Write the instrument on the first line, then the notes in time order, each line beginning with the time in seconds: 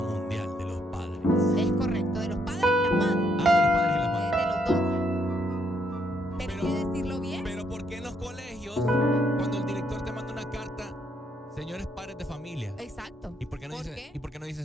grand piano
Already playing: F#2 F#3 A3 B3 C#4 E4 F#4 C#5
1.24 G2 F3 A3
1.29 B3
2.63 B4
2.91 F3 G3 A3
3.46 F5
4.33 E5
4.68 F#2 F#3 B3 E4
6.62 F#3 A3 C#4
8.76 B2
8.84 A3 B4
8.94 C#4
9.01 D4